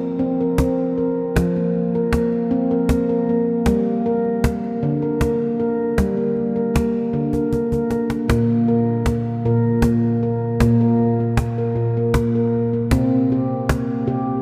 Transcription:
Already playing: F3 C4
0.01 cajon slap
0.19 C4
0.41 A#4
0.58 C4, cajon bass, cajon slap
0.78 cajon slap
0.98 A#4
1.36 F3, cajon bass, cajon slap
1.56 A#3, cajon slap
1.94 A#4, cajon slap
2.13 A#3, cajon bass, cajon slap
2.32 cajon slap
2.51 C4
2.71 A#4
2.89 A#3, cajon bass, cajon slap
3.09 A#4, cajon slap
3.29 A#3
3.66 G3 A#3, cajon bass, cajon slap
3.85 cajon slap
4.06 A#4
4.25 cajon slap
4.44 A#3, cajon bass, cajon slap
4.64 cajon slap
4.83 D3
5.02 A#4
5.21 A#3, cajon bass, cajon slap
5.40 cajon slap
5.60 A#4
5.98 G3, cajon bass, cajon slap
6.17 A#3
6.37 cajon slap
6.56 A#4, cajon slap
6.74 A#3, cajon bass, cajon slap
7.13 D3
7.33 A#4, cajon bass
7.53 A#3, cajon bass
7.72 A#4, cajon bass
7.91 A#3, cajon slap
8.10 cajon slap
8.28 A#2 A#3, cajon bass, cajon slap
8.67 A#4, cajon slap
9.06 A#3, cajon bass, cajon slap
9.45 A#2 A#4
9.82 A#3, cajon bass, cajon slap
10.23 A#4
10.60 A#2 A#3, cajon bass, cajon slap
10.81 A#4
10.99 cajon slap
11.20 A#3
11.37 cajon bass, cajon slap
11.58 A#4
11.76 A#2
11.97 A#3
12.14 cajon bass, cajon slap
12.35 A#4
12.73 A#3
12.91 C3 C4, cajon bass, cajon slap
13.30 G4, cajon slap
13.69 A#3, cajon bass, cajon slap
14.07 C3 G4

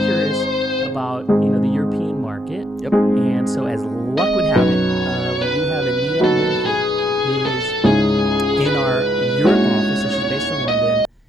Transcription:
Already playing: G#2 D#3 G#3 C4 D#4 G#4 C5
1.29 G#2 D#3 G#3 C4 D#4 G#4
2.92 G#3 C4 D#4 G#4
4.18 D#5
4.55 B1 F#2 F#3 B3 D#4 F#4 B4 C#5
5.42 B4
6.20 F#3 B3 D#4 F#4 B4
6.24 A4
6.66 G#4
7.46 A4
7.84 C#2 G#2 G#3 C#4 D#4 E4 G#4
8.66 B4
9.44 G#3 C#4 D#4 E4 F#4 C#5
10.68 D#5

